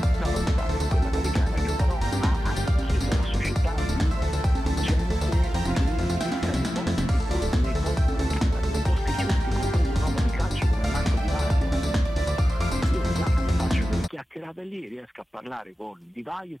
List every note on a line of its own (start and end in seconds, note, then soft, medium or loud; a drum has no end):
0.00 5.28 D3 medium
0.00 1.75 F3 medium
0.00 1.76 A3 medium
0.00 1.75 E4 medium
0.00 0.11 D5 medium
0.00 0.11 F5 loud
0.00 kick loud
0.00 closed hi-hat medium
0.00 tambourine medium
0.14 0.22 A4 medium
0.14 closed hi-hat medium
0.14 tambourine soft
0.25 0.34 D2 loud
0.25 0.33 F4 medium
0.25 0.33 D5 medium
0.25 open hi-hat loud
0.36 0.45 D1 medium
0.36 0.44 A4 medium
0.36 closed hi-hat soft
0.36 tambourine medium
0.47 0.55 A4 medium
0.47 0.56 A4 medium
0.47 kick loud
0.47 snare loud
0.47 closed hi-hat medium
0.47 tambourine medium
0.58 0.66 C5 medium
0.58 0.66 E5 medium
0.58 0.67 E5 medium
0.58 closed hi-hat medium
0.58 tambourine soft
0.69 0.78 D2 medium
0.69 0.77 A4 medium
0.69 0.78 A4 medium
0.69 open hi-hat medium
0.80 0.89 D2 medium
0.80 0.88 A4 medium
0.80 0.89 A4 medium
0.80 closed hi-hat soft
0.80 tambourine medium
0.91 0.99 E5 medium
0.91 0.99 G5 medium
0.91 1.00 G5 loud
0.91 kick loud
0.91 closed hi-hat medium
0.91 tambourine medium
1.02 1.10 A4 medium
1.02 1.11 A4 medium
1.02 closed hi-hat medium
1.02 tambourine soft
1.02 high conga medium
1.13 1.22 D2 loud
1.13 1.22 A4 medium
1.13 open hi-hat loud
1.13 high conga medium
1.24 1.33 D2 medium
1.24 1.33 A4 medium
1.24 closed hi-hat medium
1.24 tambourine medium
1.35 kick loud
1.35 snare loud
1.35 closed hi-hat medium
1.46 1.55 A4 medium
1.46 closed hi-hat medium
1.46 tambourine soft
1.57 1.66 D2 loud
1.57 1.66 A4 medium
1.57 open hi-hat medium
1.68 1.77 D2 medium
1.68 1.77 A4 medium
1.68 closed hi-hat medium
1.68 tambourine medium
1.79 3.54 G3 medium
1.79 3.54 A#3 medium
1.79 3.54 F4 medium
1.79 1.88 G5 medium
1.79 1.88 A#5 medium
1.79 kick loud
1.79 closed hi-hat medium
1.79 tambourine medium
1.90 1.99 G4 medium
1.90 closed hi-hat medium
1.90 tambourine soft
2.01 2.10 G1 loud
2.01 2.10 G5 medium
2.01 2.10 A#5 medium
2.01 open hi-hat loud
2.12 2.21 G2 medium
2.12 2.21 G4 medium
2.12 closed hi-hat medium
2.12 tambourine medium
2.12 high conga medium
2.23 2.32 G5 medium
2.23 2.32 A#5 loud
2.23 kick loud
2.23 snare loud
2.23 closed hi-hat medium
2.23 tambourine medium
2.34 2.43 G4 medium
2.34 closed hi-hat medium
2.34 tambourine soft
2.45 2.54 G1 loud
2.45 2.54 G4 medium
2.45 open hi-hat medium
2.56 2.65 G1 medium
2.56 2.65 G4 medium
2.56 closed hi-hat medium
2.56 tambourine medium
2.67 2.76 D5 medium
2.67 2.76 F5 medium
2.67 kick loud
2.67 closed hi-hat medium
2.67 tambourine medium
2.79 2.87 G4 medium
2.79 closed hi-hat medium
2.79 tambourine soft
2.79 high conga medium
2.90 2.98 G1 loud
2.90 kick medium
2.90 open hi-hat loud
3.01 3.09 G1 medium
3.01 closed hi-hat medium
3.01 tambourine medium
3.01 high conga medium
3.12 kick loud
3.12 snare loud
3.12 closed hi-hat medium
3.12 tambourine medium
3.23 closed hi-hat medium
3.23 tambourine soft
3.34 3.42 G1 loud
3.34 open hi-hat medium
3.45 3.53 G1 medium
3.45 closed hi-hat medium
3.45 tambourine medium
3.56 8.81 F3 medium
3.56 5.31 A3 medium
3.56 8.81 E4 medium
3.56 3.64 D5 medium
3.56 3.64 F5 loud
3.56 kick loud
3.56 closed hi-hat medium
3.56 tambourine medium
3.67 3.75 A4 medium
3.67 closed hi-hat medium
3.67 tambourine soft
3.78 3.86 D2 loud
3.78 3.86 F4 medium
3.78 3.86 D5 loud
3.78 3.86 D5 medium
3.78 open hi-hat loud
3.89 3.97 D1 medium
3.89 3.97 A4 medium
3.89 closed hi-hat medium
3.89 tambourine medium
4.00 4.08 A4 medium
4.00 kick loud
4.00 snare loud
4.00 closed hi-hat medium
4.00 tambourine medium
4.11 4.19 C5 medium
4.11 4.19 E5 loud
4.11 4.19 E5 medium
4.11 closed hi-hat medium
4.11 tambourine soft
4.22 4.30 D2 medium
4.22 4.30 A4 medium
4.22 open hi-hat medium
4.33 4.41 D2 medium
4.33 4.41 A4 medium
4.33 4.42 A4 medium
4.33 closed hi-hat medium
4.33 tambourine medium
4.44 4.52 E5 medium
4.44 4.52 G5 loud
4.44 kick loud
4.44 closed hi-hat medium
4.44 tambourine medium
4.55 4.63 A4 medium
4.55 4.64 A4 medium
4.55 closed hi-hat medium
4.55 tambourine soft
4.55 high conga medium
4.66 4.75 D2 loud
4.66 4.74 A4 medium
4.66 4.75 A4 medium
4.66 open hi-hat loud
4.66 high conga medium
4.77 4.86 D2 medium
4.77 4.85 A4 medium
4.77 4.86 A4 medium
4.77 closed hi-hat medium
4.77 tambourine medium
4.88 kick loud
4.88 snare loud
4.88 closed hi-hat medium
4.88 tambourine medium
4.99 5.08 A4 medium
4.99 closed hi-hat medium
4.99 tambourine soft
5.10 5.19 D2 medium
5.10 5.19 A4 medium
5.10 open hi-hat medium
5.21 5.30 D2 medium
5.21 5.30 A4 medium
5.21 closed hi-hat medium
5.21 tambourine medium
5.32 7.07 C3 medium
5.32 8.82 A3 medium
5.32 5.41 G5 medium
5.32 5.41 A#5 medium
5.32 kick loud
5.32 closed hi-hat medium
5.32 tambourine medium
5.43 5.52 F4 medium
5.43 closed hi-hat medium
5.43 tambourine soft
5.54 5.63 F2 loud
5.54 5.63 G5 medium
5.54 5.63 A#5 medium
5.54 open hi-hat loud
5.65 5.74 F1 medium
5.65 5.74 F4 medium
5.65 closed hi-hat medium
5.65 tambourine medium
5.65 high conga medium
5.76 5.85 F5 medium
5.76 5.85 A5 medium
5.76 kick loud
5.76 snare loud
5.76 closed hi-hat medium
5.76 tambourine medium
5.87 5.96 F4 medium
5.87 closed hi-hat medium
5.87 tambourine soft
5.98 6.07 F2 medium
5.98 6.07 F4 medium
5.98 open hi-hat medium
6.09 6.18 F2 medium
6.09 6.18 F4 medium
6.09 closed hi-hat medium
6.09 tambourine medium
6.20 6.29 E5 medium
6.20 6.29 G5 medium
6.20 snare medium
6.20 closed hi-hat medium
6.20 tambourine medium
6.31 6.40 F4 medium
6.31 snare medium
6.31 closed hi-hat medium
6.31 tambourine soft
6.31 high conga medium
6.43 6.51 F2 loud
6.43 snare medium
6.43 open hi-hat loud
6.54 6.62 C2 medium
6.54 snare medium
6.54 closed hi-hat medium
6.54 tambourine medium
6.54 high conga medium
6.65 snare medium
6.65 closed hi-hat medium
6.65 tambourine medium
6.76 snare medium
6.76 closed hi-hat medium
6.76 tambourine soft
6.87 6.95 F2 loud
6.87 snare loud
6.87 open hi-hat medium
6.98 7.06 F1 medium
6.98 snare medium
6.98 closed hi-hat medium
6.98 tambourine medium
6.98 high conga medium
7.09 8.83 D3 medium
7.09 7.17 D5 medium
7.09 7.17 F5 loud
7.09 kick loud
7.09 closed hi-hat medium
7.09 crash medium
7.09 tambourine medium
7.20 7.28 A4 medium
7.20 closed hi-hat medium
7.20 tambourine soft
7.31 7.39 D2 medium
7.31 7.39 F4 medium
7.31 7.39 D5 medium
7.31 open hi-hat loud
7.42 7.50 D1 medium
7.42 7.50 A4 medium
7.42 closed hi-hat medium
7.42 tambourine medium
7.53 7.61 A4 medium
7.53 kick loud
7.53 snare loud
7.53 closed hi-hat medium
7.53 tambourine soft
7.64 7.72 C5 medium
7.64 7.72 E5 loud
7.64 7.72 E5 medium
7.64 closed hi-hat medium
7.64 tambourine soft
7.75 7.83 D2 medium
7.75 7.83 A4 medium
7.75 7.84 A4 medium
7.75 open hi-hat medium
7.86 7.94 D2 medium
7.86 7.94 A4 medium
7.86 7.95 A4 medium
7.86 closed hi-hat medium
7.86 tambourine medium
7.97 8.06 E5 medium
7.97 8.05 G5 loud
7.97 8.06 G5 loud
7.97 kick loud
7.97 closed hi-hat medium
7.97 tambourine soft
8.08 8.16 A4 medium
8.08 8.17 A4 medium
8.08 closed hi-hat medium
8.08 tambourine soft
8.08 high conga medium
8.19 8.28 D2 medium
8.19 8.28 A4 medium
8.19 open hi-hat loud
8.19 high conga medium
8.30 8.39 D2 medium
8.30 8.39 A4 medium
8.30 closed hi-hat medium
8.30 tambourine medium
8.41 kick loud
8.41 snare loud
8.41 closed hi-hat medium
8.41 tambourine medium
8.52 8.61 A4 medium
8.52 closed hi-hat medium
8.52 tambourine soft
8.63 8.72 D2 medium
8.63 8.72 A4 medium
8.63 open hi-hat loud
8.74 8.83 D2 medium
8.74 8.83 A4 medium
8.74 closed hi-hat medium
8.74 tambourine medium
8.85 12.35 D3 medium
8.85 10.60 G3 medium
8.85 10.60 A#3 medium
8.85 10.60 F4 medium
8.85 8.94 G5 medium
8.85 8.94 A#5 medium
8.85 kick loud
8.85 closed hi-hat medium
8.85 tambourine medium
8.96 9.05 G4 medium
8.96 closed hi-hat medium
8.96 tambourine soft
9.07 9.16 G1 medium
9.07 9.16 G5 medium
9.07 9.16 A#5 medium
9.07 open hi-hat loud
9.18 9.27 G2 medium
9.18 9.27 G4 medium
9.18 closed hi-hat medium
9.18 tambourine medium
9.18 high conga medium
9.29 9.38 G5 medium
9.29 9.38 A#5 loud
9.29 9.38 A#5 medium
9.29 kick loud
9.29 snare loud
9.29 closed hi-hat medium
9.29 tambourine medium
9.40 9.49 G4 medium
9.40 closed hi-hat medium
9.40 tambourine soft
9.51 9.60 G1 medium
9.51 9.60 G4 medium
9.51 open hi-hat loud
9.62 9.71 G1 medium
9.62 9.71 G4 medium
9.62 closed hi-hat medium
9.62 tambourine medium
9.74 9.82 D5 medium
9.74 9.82 F5 medium
9.74 kick loud
9.74 closed hi-hat medium
9.74 tambourine soft
9.85 9.93 G4 medium
9.85 closed hi-hat medium
9.85 tambourine soft
9.85 high conga medium
9.96 10.04 G1 loud
9.96 kick medium
9.96 open hi-hat loud
10.07 10.15 G1 medium
10.07 closed hi-hat medium
10.07 tambourine medium
10.07 high conga medium
10.18 kick loud
10.18 snare loud
10.18 closed hi-hat medium
10.18 tambourine medium
10.29 closed hi-hat medium
10.29 tambourine soft
10.40 10.48 G1 medium
10.40 open hi-hat loud
10.51 10.59 G1 medium
10.51 closed hi-hat medium
10.51 tambourine medium
10.62 14.08 F3 medium
10.62 12.36 A3 medium
10.62 14.08 E4 medium
10.62 10.70 F5 medium
10.62 10.70 A5 loud
10.62 kick loud
10.62 closed hi-hat medium
10.62 tambourine medium
10.73 10.81 D5 medium
10.73 closed hi-hat medium
10.73 tambourine soft
10.84 10.92 D2 loud
10.84 10.92 D5 medium
10.84 10.92 F5 loud
10.84 open hi-hat loud
10.95 11.03 D1 medium
10.95 11.03 D5 medium
10.95 closed hi-hat medium
10.95 tambourine medium
11.06 11.14 D5 medium
11.06 kick loud
11.06 snare loud
11.06 closed hi-hat medium
11.06 tambourine medium
11.17 11.25 E5 medium
11.17 11.25 G5 loud
11.17 11.25 G5 medium
11.17 closed hi-hat medium
11.17 tambourine soft
11.28 11.36 D2 loud
11.28 11.36 D5 medium
11.28 11.37 D5 medium
11.28 open hi-hat loud
11.39 11.47 D2 medium
11.39 11.47 D5 medium
11.39 11.48 D5 medium
11.39 closed hi-hat medium
11.39 tambourine medium
11.50 11.59 F5 medium
11.50 11.59 A5 loud
11.50 11.59 A5 medium
11.50 kick loud
11.50 closed hi-hat medium
11.50 tambourine medium
11.61 11.70 D5 medium
11.61 closed hi-hat medium
11.61 tambourine soft
11.61 high conga medium
11.72 11.80 D2 medium
11.72 11.81 D5 medium
11.72 open hi-hat loud
11.72 high conga medium
11.83 11.91 D2 medium
11.83 11.92 D5 medium
11.83 closed hi-hat medium
11.83 tambourine medium
11.94 kick loud
11.94 snare loud
11.94 closed hi-hat medium
11.94 tambourine medium
12.05 12.14 D5 medium
12.05 closed hi-hat medium
12.05 tambourine soft
12.16 12.25 D2 loud
12.16 12.25 D5 medium
12.16 open hi-hat loud
12.27 12.36 D2 medium
12.27 12.36 D5 medium
12.27 closed hi-hat medium
12.27 tambourine medium
12.38 14.08 C3 medium
12.38 14.08 A3 medium
12.38 12.47 F5 medium
12.38 12.47 D6 medium
12.38 kick loud
12.38 closed hi-hat medium
12.38 tambourine medium
12.49 12.58 C5 medium
12.49 closed hi-hat soft
12.49 tambourine soft
12.60 12.69 F2 loud
12.60 12.69 F5 medium
12.60 12.69 D6 medium
12.60 open hi-hat loud
12.71 12.80 F1 medium
12.71 12.80 C5 medium
12.71 closed hi-hat medium
12.71 tambourine medium
12.71 high conga medium
12.82 12.91 C6 medium
12.82 12.91 E6 medium
12.82 kick loud
12.82 snare loud
12.82 closed hi-hat medium
12.94 13.02 C5 medium
12.94 closed hi-hat medium
12.94 tambourine soft
13.04 13.13 F2 medium
13.04 13.13 C5 medium
13.04 open hi-hat loud
13.15 13.24 F2 medium
13.15 13.24 C5 medium
13.15 closed hi-hat soft
13.15 tambourine medium
13.27 13.35 C6 medium
13.27 13.35 E6 medium
13.27 kick loud
13.27 closed hi-hat medium
13.27 tambourine medium
13.38 13.46 C5 medium
13.38 closed hi-hat medium
13.38 tambourine soft
13.38 high conga medium
13.49 13.57 F2 loud
13.49 kick medium
13.49 open hi-hat loud
13.60 13.68 F2 medium
13.60 closed hi-hat medium
13.60 tambourine medium
13.60 high conga medium
13.71 kick loud
13.71 snare loud
13.71 closed hi-hat medium
13.71 tambourine medium
13.82 closed hi-hat medium
13.82 tambourine soft
13.93 14.01 F2 loud
13.93 open hi-hat loud
14.04 14.08 F2 medium
14.04 closed hi-hat medium
14.04 tambourine medium